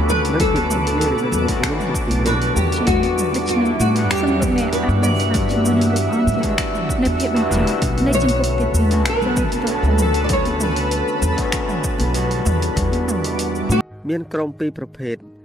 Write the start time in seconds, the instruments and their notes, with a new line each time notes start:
Already playing: upright bass D2, tine electric piano D3 A3 B3 C#4 F#4, ambient pad A4 B4 B5 D6
0.09 nylon-string guitar B4, mid tom, shaker
0.25 open hi-hat, shaker
0.37 tine electric piano D3 A3 B3 C#4, nylon-string guitar A4, ambient pad A5, kick, open hi-hat, low conga, shaker
0.42 tine electric piano F#4
0.56 open hi-hat, high conga, shaker
0.70 mid tom, shaker
0.87 open hi-hat, shaker
1.01 open hi-hat, shaker
1.18 shaker
1.31 upright bass E2, high conga, low conga, shaker
1.47 tine electric piano D3 A3 B3 C#4, kick, open hi-hat, shaker
1.52 tine electric piano F#4
1.64 finger snap, kick, open hi-hat, shaker
1.80 mid tom, shaker
1.94 kick, shaker
2.10 upright bass B1, open hi-hat, high conga, shaker
2.23 tine electric piano E3 G3 B3 D4 F#4, nylon-string guitar B4, open hi-hat, shaker
2.42 open hi-hat, shaker
2.56 upright bass E2, ambient pad G3 E5 F#5, nylon-string guitar G4, mid tom, shaker
2.72 open hi-hat, shaker
2.85 upright bass E2, tine electric piano E3 G3 B3 D4, nylon-string guitar F#4, kick, open hi-hat, low conga, shaker
2.90 tine electric piano F#4
3.03 open hi-hat, high conga, shaker
3.18 mid tom, shaker
3.34 open hi-hat, shaker
3.48 nylon-string guitar E4, open hi-hat, shaker
3.65 shaker
3.80 upright bass A2, nylon-string guitar F#4, high conga, shaker
3.94 tine electric piano E3 G3 B3 D4, open hi-hat, shaker
3.99 tine electric piano F#5
4.10 upright bass E2, nylon-string guitar G4, finger snap, open hi-hat, shaker
4.27 low conga, shaker
4.42 kick, mid tom, shaker
4.58 open hi-hat, high conga, shaker
4.71 tine electric piano E3 G3 B3 D4 F#4, nylon-string guitar B4, open hi-hat, shaker
4.89 upright bass G2, shaker
5.03 nylon-string guitar D5, ambient pad E6, mid tom, shaker
5.20 open hi-hat, shaker
5.32 tine electric piano E3 G3 B3 D4, kick, open hi-hat, low conga, shaker
5.37 tine electric piano F#4
5.50 open hi-hat, high conga, shaker
5.65 mid tom, shaker
5.81 open hi-hat, shaker
5.96 open hi-hat, shaker
6.13 shaker
6.27 upright bass A2, high conga, low conga, shaker
6.41 tine electric piano E3 G3 B3, kick, open hi-hat, shaker
6.45 tine electric piano D4 F#4
6.58 finger snap, kick, open hi-hat, shaker
6.75 mid tom, shaker
6.89 kick, shaker
7.05 upright bass E2, open hi-hat, high conga, shaker
7.20 open hi-hat, shaker
7.34 tine electric piano E3 G3 B3 D4 F#4, open hi-hat, shaker
7.50 upright bass E1, tine electric piano E3 G3 B3 D4 E4, mid tom, shaker
7.67 open hi-hat, shaker
7.79 upright bass B1, tine electric piano D3 A3 B3 C#4, ambient pad A4 B4 A5 B5, kick, open hi-hat, low conga, shaker
7.84 tine electric piano F#4
7.97 open hi-hat, high conga, shaker
8.13 nylon-string guitar C#5, mid tom, shaker
8.29 open hi-hat, shaker
8.44 open hi-hat, shaker
8.60 shaker
8.74 upright bass E2, high conga, shaker
8.88 tine electric piano D3 A3 B3 C#4, open hi-hat, shaker
8.93 tine electric piano F#4
9.05 upright bass B1, nylon-string guitar B4, finger snap, open hi-hat, shaker
9.22 low conga, shaker
9.36 kick, mid tom, shaker
9.52 open hi-hat, high conga, shaker
9.67 tine electric piano D3 A3 B3 C#4 F#4, open hi-hat, shaker
9.83 upright bass D2, shaker
9.98 nylon-string guitar A4, mid tom, shaker
10.14 open hi-hat, shaker
10.24 tine electric piano D3, nylon-string guitar D5
10.29 tine electric piano A3 B3 C#4 F#4, nylon-string guitar C#5, kick, open hi-hat, low conga, shaker
10.45 open hi-hat, high conga, shaker
10.60 nylon-string guitar B4, mid tom, shaker
10.76 open hi-hat, shaker
10.91 open hi-hat, shaker
11.08 shaker
11.22 upright bass E2, high conga, low conga, shaker
11.37 tine electric piano D3 A3 B3 C#4, kick, open hi-hat, shaker
11.42 tine electric piano F#4
11.52 finger snap, kick, open hi-hat, shaker
11.69 mid tom, shaker
11.84 kick, shaker
11.99 upright bass B1, open hi-hat, high conga, shaker
12.14 tine electric piano E3 G3 B3 D4 F#4, open hi-hat, shaker
12.31 open hi-hat, shaker
12.45 upright bass E2, ambient pad G3 E5 F#5 D6, mid tom, shaker
12.62 open hi-hat, shaker
12.73 upright bass E2, tine electric piano E3 G3 B3 D4, kick, open hi-hat, low conga
12.77 tine electric piano F#4, shaker
12.92 open hi-hat, high conga, shaker
13.08 mid tom, shaker
13.24 open hi-hat, shaker
13.39 open hi-hat, shaker
13.55 shaker
13.69 upright bass A2, nylon-string guitar G4, high conga, shaker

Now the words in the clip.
និងភាពខុសគ្នារវាងក្រុមជំនុំទាំងពីរនេះចា៎ដូច្នេះសូមលោកអ្នកតាមដានស្ដាប់ជាមួយនឹងលោកអនយ៉ារិត នៅភាពបញ្ចប់នៃចម្ពោះទី2នេះដូចតទៅ មានក្រុមពីរប្រភេទ